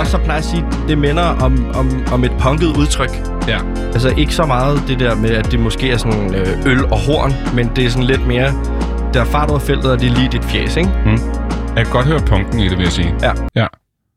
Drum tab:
HH |x-oxxxoxxxoxxxox|x-oxxxoxxxoxx-ox|x-oxxxoxxxoxxxox|x-oxxxoxxxoxx-ox|
CP |----x-------x---|----x-------x---|----x-------x---|----x-------x---|
SD |----o-------o---|----o-------o---|----o-------o---|----o-------o---|
BD |o-------o-o-----|o-------o-------|o-------o-o-----|o-------o-------|

HH |x-oxxxoxxxoxxxox|
CP |----x-------x---|
SD |----o-------o---|
BD |o-------o-o-----|